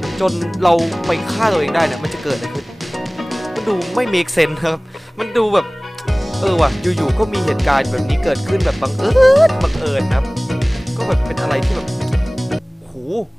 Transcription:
Already playing: F#3 G#3 B3 D#4 B4
0.02 G#1 F#3 F#4 G#4 B4, snare, closed hi-hat
0.17 G#3
0.28 G#2 B3, muted clean electric guitar stroke, open hi-hat
0.41 G#2 D#4 F#4 G#4 B4, closed hi-hat
0.54 G#1 F#3, closed hi-hat
0.66 G#3, muted clean electric guitar stroke
0.79 G#2 B3, snare, open hi-hat
0.91 F#3 G#3 B3 D#4 G#4, muted clean electric guitar stroke, closed hi-hat
1.04 G#1 F#3, muted clean electric guitar stroke, snare, closed hi-hat
1.17 G#3 F#4 G#4 B4
1.29 G#2 B3, open hi-hat
1.42 G#2 D#4, snare, closed hi-hat
1.54 F#3 F#4 G#4 B4 G#5, closed hi-hat
1.67 F#3 G#3 B3 D#4 G#4, high woodblock
1.79 G#2 B3, snare, open hi-hat
1.92 G#2 D#4, closed hi-hat
2.04 B1 F#3 D#4 A#4 B4, kick, snare, closed hi-hat
2.19 A#3
2.30 B2 B3, muted clean electric guitar stroke, snare, open hi-hat
2.43 B2 D#4 A#4 B4, closed hi-hat
2.55 F#3, kick, snare, closed hi-hat
2.68 A#3, muted clean electric guitar stroke
2.80 B2 B3, snare, open hi-hat
2.93 F#3 B3 D#4 A#5, muted clean electric guitar stroke, closed hi-hat
3.05 B1 F#3, muted clean electric guitar stroke, kick, snare, closed hi-hat
3.18 A#3 D#4 A#4 C#5
3.30 B2 F#3 B3 D#4 C#5, snare, open hi-hat
3.44 B2 D#4, closed hi-hat
3.55 F#3 D#4 A#4 B4, kick, snare, closed hi-hat
3.70 A#3, high woodblock
3.81 B2 B3, snare, open hi-hat
3.94 B2 D#4, closed hi-hat
4.06 D#4 A#4 B4
4.31 muted clean electric guitar stroke
4.44 D#4 A#4 B4
4.69 muted clean electric guitar stroke
4.95 muted clean electric guitar stroke
5.07 muted clean electric guitar stroke
5.20 D#4 A#4 B4
5.57 D#4 A#4 B4
5.82 F#4 G#4 B4
6.07 G#1 F#3 G#3 B3 D#4 F#4 G#4 B4 D#5, kick, closed hi-hat, tambourine, crash
6.21 G#3, closed hi-hat, tambourine
6.33 G#2 B3, open hi-hat
6.46 G#2 D#4 F#4 G#4 B4 D#5, closed hi-hat, tambourine, high conga
6.59 G#1 F#3, kick, snare, closed hi-hat, tambourine
6.71 G#3, muted clean electric guitar stroke, closed hi-hat, tambourine
6.84 G#2 B3, open hi-hat
6.97 F#3 G#3 B3 D#4 G#4, closed hi-hat, tambourine
7.08 G#1 F#3 F#4 G#4 B4 D#5, kick, closed hi-hat, tambourine
7.23 G#3, closed hi-hat, tambourine
7.34 G#2 F#3 G#3 B3 D#4 B4, muted clean electric guitar stroke, open hi-hat, high woodblock
7.47 G#2 D#4, closed hi-hat, tambourine, high woodblock
7.59 G#1 F#3, kick, snare, closed hi-hat, tambourine
7.73 G#3, closed hi-hat, tambourine
7.84 G#2 B3, muted clean electric guitar stroke, open hi-hat
7.97 G#2 D#4, muted clean electric guitar stroke, closed hi-hat, tambourine, high conga
8.09 G#1 F#3 F#4 G#4 B4 F5, kick, closed hi-hat, tambourine
8.23 G#3, closed hi-hat, tambourine
8.35 G#2 B3, open hi-hat
8.48 G#2 D#4 F#4 G#4 B4 D#5, closed hi-hat, tambourine, high conga
8.60 G#1 F#3, kick, snare, closed hi-hat, tambourine
8.73 G#3, muted clean electric guitar stroke, closed hi-hat, tambourine
8.85 G#2 B3, open hi-hat
8.99 F#3 G#3 B3 D#4 G#4, closed hi-hat, tambourine
9.10 G#1 F#3 F#4 G#4 B4 D#5, kick, closed hi-hat, tambourine
9.24 G#3, closed hi-hat, tambourine
9.35 G#2 B3, muted clean electric guitar stroke, open hi-hat, high conga, high woodblock
9.49 G#2 F#3 G#3 B3 D#4 G#4, closed hi-hat, tambourine, high woodblock
9.61 G#1 F#3, kick, snare, closed hi-hat, tambourine
9.74 G#3, closed hi-hat, tambourine, low conga
9.86 G#2 B3, muted clean electric guitar stroke, open hi-hat
9.98 G#2 F#3 B3 D#4 A#5, muted clean electric guitar stroke, closed hi-hat, tambourine, high conga
10.11 B1 F#3 F#4 A#4 B4 D#5, kick, closed hi-hat, tambourine
10.24 A#3, closed hi-hat, tambourine
10.36 B2 B3, open hi-hat
10.49 B2 D#4 F#4 A#4 B4 D#5, closed hi-hat, tambourine, high conga
10.62 B1 F#3, kick, snare, closed hi-hat, tambourine
10.75 A#3, muted clean electric guitar stroke, closed hi-hat, tambourine
10.87 B2 B3, open hi-hat
11.00 F#3 B3 D#4 A#5, closed hi-hat, tambourine
11.12 B1 F#3 F#4 A#4 B4 D#5, kick, closed hi-hat, tambourine
11.25 A#3, closed hi-hat, tambourine
11.36 B2 F#3 B3 D#4 C#5, muted clean electric guitar stroke, open hi-hat, high woodblock
11.51 B2 D#4, closed hi-hat, tambourine, high woodblock
11.62 B1 F#3, kick, snare, closed hi-hat, tambourine
11.76 A#3, closed hi-hat, tambourine
11.87 B2 B3, muted clean electric guitar stroke, open hi-hat
12.00 B2 D#4, muted clean electric guitar stroke, closed hi-hat, tambourine, high conga
12.13 B1 F#3 F#4 A#4 B4 D#5, kick, closed hi-hat, tambourine
12.26 A#3, closed hi-hat, tambourine
12.38 B2 B3, open hi-hat
12.51 B2 D#4 F#4 A#4 B4 D#5, closed hi-hat, tambourine, high conga

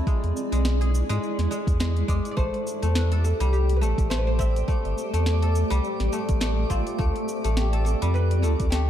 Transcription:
Already playing: G3 A3 E4 A4 D5
0.07 G#3 E4, kick, shaker
0.23 E2, open hi-hat
0.37 shaker
0.52 B1 G#3, open hi-hat, shaker
0.65 snare, shaker
0.81 G#4, open hi-hat
0.94 shaker
1.09 G#2 G#3, open hi-hat, shaker
1.23 shaker
1.38 E2, snare, open hi-hat
1.51 G#3, shaker
1.67 E2, kick, open hi-hat, shaker
1.80 G#3, snare, shaker
1.97 open hi-hat
2.08 E2 G#3 D5, kick, shaker
2.25 open hi-hat, shaker
2.31 D5
2.37 A1 A3 G4 C5 D5, kick, shaker
2.54 open hi-hat
2.67 shaker
2.82 E2 A3, open hi-hat, shaker
2.95 B4, snare, shaker
3.12 A4, open hi-hat
3.24 A4, shaker
3.40 C2 G3, open hi-hat, shaker
3.53 G4, shaker
3.69 open hi-hat
3.76 B4
3.81 A1 A3 A4, shaker
3.98 A1, kick, open hi-hat, shaker
4.10 A3 C5, snare, shaker
4.18 B4
4.27 C5
4.39 C4 E5, kick, shaker
4.56 open hi-hat, shaker
4.68 A3, kick, shaker
4.85 G1, open hi-hat
4.98 shaker
5.13 E2 A3, open hi-hat, shaker
5.26 snare, shaker
5.42 A4, open hi-hat
5.55 shaker
5.70 C2 G3, open hi-hat, shaker
5.84 shaker
6.00 A1, snare, open hi-hat
6.13 A3, shaker
6.29 A1, kick, open hi-hat, shaker
6.40 A3, snare, shaker
6.70 A1 C4 F4, kick, shaker
6.87 open hi-hat, shaker
6.98 D2 A3 C4 F4 D5, kick, shaker
7.16 open hi-hat
7.28 shaker
7.44 A1 A3, open hi-hat, shaker
7.57 G4, snare, shaker
7.73 A4, open hi-hat
7.85 A4, shaker
8.02 F2 G3, open hi-hat, shaker
8.14 B4, shaker
8.31 open hi-hat
8.42 D2 A3 A4, shaker
8.60 D2, kick, open hi-hat, shaker
8.70 A3 G4, snare, shaker

